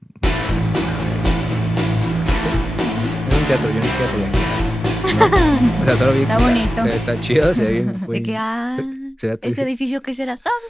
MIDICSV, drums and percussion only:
0, 0, Header, 1, 2, 480
1, 0, Start_track
1, 0, Tempo, 515021
1, 207, Time_signature, 4, 2, 24, 8
1, 9543, End_track
2, 0, Start_track
2, 0, Title_t, "Drums"
2, 217, Note_on_c, 9, 49, 56
2, 218, Note_on_c, 9, 36, 106
2, 219, Note_on_c, 9, 38, 116
2, 311, Note_off_c, 9, 49, 0
2, 312, Note_off_c, 9, 36, 0
2, 312, Note_off_c, 9, 38, 0
2, 457, Note_on_c, 9, 36, 69
2, 550, Note_off_c, 9, 36, 0
2, 696, Note_on_c, 9, 49, 59
2, 698, Note_on_c, 9, 38, 112
2, 789, Note_off_c, 9, 49, 0
2, 791, Note_off_c, 9, 38, 0
2, 1164, Note_on_c, 9, 49, 64
2, 1166, Note_on_c, 9, 38, 117
2, 1172, Note_on_c, 9, 36, 114
2, 1257, Note_off_c, 9, 49, 0
2, 1259, Note_off_c, 9, 38, 0
2, 1265, Note_off_c, 9, 36, 0
2, 1649, Note_on_c, 9, 49, 54
2, 1651, Note_on_c, 9, 38, 109
2, 1742, Note_off_c, 9, 49, 0
2, 1744, Note_off_c, 9, 38, 0
2, 2127, Note_on_c, 9, 49, 57
2, 2129, Note_on_c, 9, 36, 111
2, 2129, Note_on_c, 9, 38, 105
2, 2221, Note_off_c, 9, 49, 0
2, 2222, Note_off_c, 9, 36, 0
2, 2223, Note_off_c, 9, 38, 0
2, 2369, Note_on_c, 9, 36, 80
2, 2463, Note_off_c, 9, 36, 0
2, 2595, Note_on_c, 9, 49, 57
2, 2597, Note_on_c, 9, 38, 112
2, 2689, Note_off_c, 9, 49, 0
2, 2690, Note_off_c, 9, 38, 0
2, 3087, Note_on_c, 9, 36, 110
2, 3093, Note_on_c, 9, 49, 51
2, 3095, Note_on_c, 9, 38, 114
2, 3180, Note_off_c, 9, 36, 0
2, 3186, Note_off_c, 9, 49, 0
2, 3188, Note_off_c, 9, 38, 0
2, 3560, Note_on_c, 9, 49, 55
2, 3562, Note_on_c, 9, 38, 108
2, 3654, Note_off_c, 9, 49, 0
2, 3655, Note_off_c, 9, 38, 0
2, 4040, Note_on_c, 9, 49, 55
2, 4042, Note_on_c, 9, 38, 110
2, 4044, Note_on_c, 9, 36, 103
2, 4133, Note_off_c, 9, 49, 0
2, 4135, Note_off_c, 9, 38, 0
2, 4137, Note_off_c, 9, 36, 0
2, 4283, Note_on_c, 9, 36, 75
2, 4376, Note_off_c, 9, 36, 0
2, 4513, Note_on_c, 9, 49, 55
2, 4515, Note_on_c, 9, 38, 122
2, 4606, Note_off_c, 9, 49, 0
2, 4608, Note_off_c, 9, 38, 0
2, 4993, Note_on_c, 9, 49, 61
2, 4994, Note_on_c, 9, 38, 110
2, 4998, Note_on_c, 9, 36, 115
2, 5086, Note_off_c, 9, 49, 0
2, 5088, Note_off_c, 9, 38, 0
2, 5091, Note_off_c, 9, 36, 0
2, 5476, Note_on_c, 9, 49, 55
2, 5477, Note_on_c, 9, 38, 108
2, 5569, Note_off_c, 9, 49, 0
2, 5571, Note_off_c, 9, 38, 0
2, 5954, Note_on_c, 9, 49, 61
2, 5956, Note_on_c, 9, 38, 116
2, 5957, Note_on_c, 9, 36, 114
2, 6047, Note_off_c, 9, 49, 0
2, 6049, Note_off_c, 9, 38, 0
2, 6050, Note_off_c, 9, 36, 0
2, 6194, Note_on_c, 9, 36, 76
2, 6287, Note_off_c, 9, 36, 0
2, 6430, Note_on_c, 9, 49, 57
2, 6432, Note_on_c, 9, 38, 111
2, 6523, Note_off_c, 9, 49, 0
2, 6525, Note_off_c, 9, 38, 0
2, 6908, Note_on_c, 9, 49, 56
2, 6910, Note_on_c, 9, 38, 119
2, 6917, Note_on_c, 9, 36, 111
2, 7001, Note_off_c, 9, 49, 0
2, 7003, Note_off_c, 9, 38, 0
2, 7011, Note_off_c, 9, 36, 0
2, 7160, Note_on_c, 9, 36, 76
2, 7253, Note_off_c, 9, 36, 0
2, 7394, Note_on_c, 9, 49, 48
2, 7396, Note_on_c, 9, 38, 106
2, 7487, Note_off_c, 9, 49, 0
2, 7489, Note_off_c, 9, 38, 0
2, 9543, End_track
0, 0, End_of_file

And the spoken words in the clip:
que parece nave ahí al lado del trompo mágico. Ujú. Es un teatro, yo ni siquiera sabía qué era. ¿no? O sea, solo vi Está que está- bonito. se ve- está chido, se ve bien. De que, ah, se ve- ese edificio que será, ¿sabes?